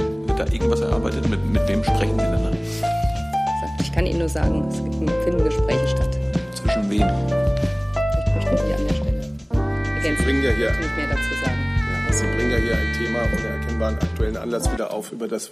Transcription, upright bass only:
Already playing: D2
0.60 D2
1.24 F#1
1.88 G1
2.51 A1
3.15 D2
3.79 C#2
4.43 D2
5.07 A1
5.71 C2
6.34 B1
6.98 C2
7.62 G1
8.27 G1
8.90 D2
9.41 muted upright bass stroke
9.54 G1
10.18 D2
10.82 A#1
11.46 F#1
12.09 G1
12.73 D2
13.37 D2
14.01 E2
14.65 D2

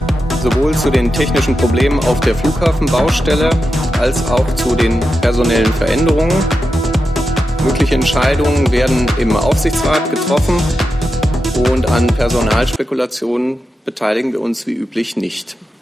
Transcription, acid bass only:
0.09 D#3
0.30 E4
0.52 E3
0.73 D#3
0.94 E4
1.16 E3
1.37 D#3
1.59 E4
1.80 E3
2.02 D#3
2.23 E4
2.44 E3
2.66 D#3
2.87 D#3
2.98 G3
3.09 B3
3.30 G3
3.41 B3
3.52 E3
3.73 D#3
3.94 E4
4.16 E3
4.37 D#3
4.59 E4
4.80 E3
5.02 D#3
5.23 E4
5.44 E3
5.66 D#3
5.87 E4
6.09 E3
6.30 D#3
6.52 E4
6.73 E3
6.94 D#3
7.16 E4
7.37 E3
7.59 D#3
7.80 E4
8.02 E3
8.23 D#3
8.44 E4
8.66 E3
8.87 D#3
9.09 E4
9.30 E3
9.52 D#3
9.73 E4
9.94 E4
10.16 F#4
10.27 F#3
10.37 E3
10.59 D#3
10.80 E4
11.02 E3
11.23 D#3
11.44 E4
11.66 E3
11.87 D#3
12.09 E4
12.30 E3
12.52 D#3

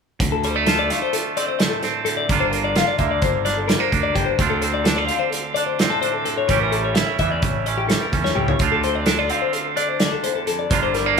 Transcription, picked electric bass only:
0.20 D2
2.30 G1
2.99 D2
3.22 G1
3.92 D2
4.16 G1
4.39 D2
6.49 A1
7.19 E2
7.42 A1
8.13 E2
8.36 C#2
8.60 D2
10.71 G1

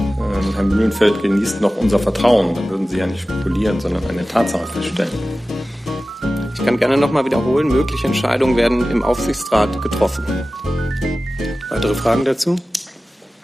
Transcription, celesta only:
0.00 G#5
0.20 C6
0.34 C#6
0.57 D#6
0.72 F6
0.95 A#5
1.09 C#6
1.31 F6
1.47 F#6
2.20 C#6
2.42 G#5
3.28 F6
3.51 C6
4.40 A#6
4.63 D#6
5.87 C#6
6.08 E6
6.22 F6
6.59 D#6
6.82 C6
6.97 C#6
7.17 A#5
7.33 C6
7.56 C#6
7.71 D6
7.93 C#6
8.45 A#5
8.67 C#6
8.81 F6
9.03 D6
9.18 D#6
9.41 D6
9.55 C#6
9.78 D6
9.92 D#6
10.15 F6
10.30 F#6
10.53 C#6
10.67 D#6
10.78 F#6
10.91 A6
11.05 C7
11.26 A#6
11.41 A6
11.62 F#6
11.76 F6
11.98 D#6
12.12 D6

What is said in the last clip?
äh, Herr Mühlenfeld genießt noch unser Vertrauen. Dann würden Sie ja nicht spekulieren, sondern eine Tatsache feststellen. Ich kann gerne noch mal wiederholen, mögliche Entscheidungen werden im Aufsichtsrat getroffen. Weitere Fragen dazu?